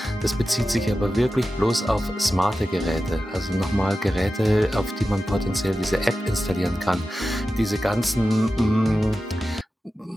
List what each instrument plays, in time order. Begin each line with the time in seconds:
Already playing: analog synth pad G#3 D#5 G5 C6, fm electric piano A#3 C4 D#4 G4
0.05 analog synth bass G#2, kick, closed hi-hat, tambourine
0.22 kick, closed hi-hat
0.32 analog synth bass G#1, clap, closed hi-hat, high tom
0.49 fm electric piano G4 D#5
0.60 analog synth bass E1, fm electric piano F4 D5, mid tom, open hi-hat
0.77 fm electric piano D#4 C5, closed hi-hat, floor tom
0.87 analog synth bass F1, fm electric piano G#3 C4 D#4 G4, analog synth pad D#5 F5, kick, closed hi-hat
1.15 kick, closed hi-hat, tambourine
1.32 analog synth bass F1, closed hi-hat
1.42 analog synth bass F1, snare, clap, closed hi-hat, tambourine
1.70 closed hi-hat, tambourine
1.87 analog synth bass G#1, kick, closed hi-hat
1.98 analog synth bass F1, closed hi-hat, tambourine
2.25 analog synth bass F2, kick, closed hi-hat, tambourine
2.42 closed hi-hat
2.52 analog synth bass D#2, snare, clap, closed hi-hat, tambourine
2.79 analog synth bass G#1, fm electric piano A#3 C4 D#4 G4, analog synth pad G5, open hi-hat, tambourine
2.97 closed hi-hat
3.08 kick, closed hi-hat
3.35 kick, closed hi-hat, tambourine
3.52 analog synth bass C2, closed hi-hat
3.63 analog synth bass C2, snare, clap, closed hi-hat, tambourine
3.91 closed hi-hat, tambourine
4.07 analog synth bass C2, kick, closed hi-hat
4.18 analog synth bass D#2, closed hi-hat, tambourine
4.45 analog synth bass G#2, kick, closed hi-hat, tambourine
4.62 kick, closed hi-hat
4.73 analog synth bass G#1, fm electric piano A#3 C4 D#4 G4, snare, clap, closed hi-hat, tambourine
5.00 analog synth bass E1, kick, open hi-hat, tambourine
5.17 closed hi-hat
5.27 analog synth bass F1, fm electric piano G3 C4 D#4 G4, analog synth pad G#3 F5, kick, closed hi-hat
5.34 fm electric piano G#3
5.55 kick, closed hi-hat, tambourine
5.73 analog synth bass F1, closed hi-hat
5.83 analog synth bass F1, snare, clap, closed hi-hat, tambourine
6.11 closed hi-hat, tambourine
6.27 analog synth bass G#1, kick, closed hi-hat
6.38 analog synth bass F1, closed hi-hat, tambourine
6.65 analog synth bass F2, kick, closed hi-hat, tambourine
6.83 closed hi-hat
6.93 analog synth bass D#2, snare, clap, closed hi-hat, tambourine
7.20 analog synth bass G#1, fm electric piano A#3 C4 D#4 G4, analog synth pad G5 C6, open hi-hat, tambourine
7.38 closed hi-hat
7.48 kick, closed hi-hat
7.76 kick, closed hi-hat, tambourine
7.93 analog synth bass G#1, closed hi-hat
8.03 analog synth bass G#1, snare, clap, closed hi-hat, tambourine
8.31 open hi-hat, tambourine
8.48 analog synth bass G#1, kick, closed hi-hat
8.57 analog synth bass D#2, fm electric piano A#3 C4 F4 G4, analog synth pad A#4, snare, closed hi-hat, tambourine
8.86 analog synth bass D#3, kick, closed hi-hat, tambourine
9.03 kick, closed hi-hat
9.13 snare, clap, closed hi-hat
9.31 analog synth bass F2, snare
9.41 analog synth bass D#2, snare, open hi-hat